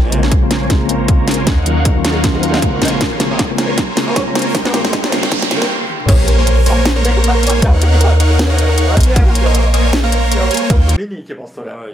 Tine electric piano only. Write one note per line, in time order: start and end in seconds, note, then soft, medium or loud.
0.11 0.22 C#3 medium
0.11 0.23 G#3 medium
0.11 0.23 A#3 medium
0.11 0.23 C4 medium
0.11 0.23 F4 loud
0.41 0.67 C#3 medium
0.41 0.68 G#3 medium
0.41 0.68 A#3 medium
0.41 0.68 C4 medium
0.41 0.68 F4 loud
0.69 0.87 C#3 medium
0.69 0.87 G#3 medium
0.69 0.87 A#3 medium
0.69 0.87 C4 medium
0.69 0.88 F4 loud
0.88 1.06 C#3 medium
0.88 1.06 G#3 medium
0.88 1.06 A#3 medium
0.88 1.07 C4 medium
0.88 1.07 F4 loud
1.07 1.35 C#3 medium
1.07 1.36 G#3 medium
1.07 1.36 A#3 medium
1.07 1.36 C4 medium
1.07 1.36 F4 medium
1.37 1.45 C#3 medium
1.37 1.46 G#3 medium
1.37 1.46 A#3 medium
1.37 1.46 C4 medium
1.37 1.46 F4 medium
1.65 1.76 D#3 medium
1.65 1.76 F#3 medium
1.65 1.77 A#3 medium
1.65 1.77 C#4 medium
1.65 1.77 F4 medium
1.95 2.21 D#3 loud
1.95 2.22 F#3 medium
1.95 2.22 A#3 medium
1.95 2.22 C#4 medium
1.95 2.22 F4 loud
2.23 2.41 D#3 medium
2.23 2.41 F#3 medium
2.23 2.41 A#3 medium
2.23 2.41 C#4 medium
2.23 2.42 F4 loud
2.42 2.60 D#3 medium
2.42 2.60 F#3 medium
2.42 2.60 A#3 medium
2.42 2.60 C#4 medium
2.42 2.61 F4 medium
2.61 2.89 C#3 medium
2.61 2.89 G#3 medium
2.61 2.90 A#3 medium
2.61 2.90 C4 medium
2.61 2.90 F4 medium
2.91 3.00 C#3 medium
2.91 3.00 G#3 medium
2.91 3.01 A#3 medium
2.91 3.01 C4 medium
2.91 3.01 F4 medium
3.19 3.30 C#3 medium
3.19 3.30 G#3 medium
3.19 3.30 A#3 medium
3.19 3.31 C4 medium
3.19 3.31 F4 medium
3.49 3.75 C#3 medium
3.49 3.75 G#3 medium
3.49 3.76 A#3 medium
3.49 3.76 C4 medium
3.49 3.76 F4 loud
3.96 4.07 C#3 medium
3.96 4.07 G#3 medium
3.96 4.07 A#3 medium
3.96 4.08 C4 medium
3.96 4.08 F4 medium
4.26 4.52 C#3 medium
4.26 4.52 G#3 medium
4.26 4.53 A#3 medium
4.26 4.53 C4 medium
4.26 4.53 F4 loud
4.73 4.84 C#3 medium
4.73 4.84 G3 medium
4.73 4.84 A#3 medium
4.73 4.85 C4 medium
4.73 4.85 F4 loud
5.11 5.22 C#3 medium
5.11 5.23 G3 medium
5.11 5.23 A#3 medium
5.11 5.23 C4 medium
5.11 5.23 F4 loud
5.31 5.42 C#3 medium
5.31 5.42 G3 medium
5.31 5.42 A#3 medium
5.31 5.42 C4 medium
5.31 5.43 F4 loud
5.50 5.61 C#3 medium
5.50 5.61 G3 medium
5.50 5.61 A#3 medium
5.50 5.62 C4 medium
5.50 5.62 F4 loud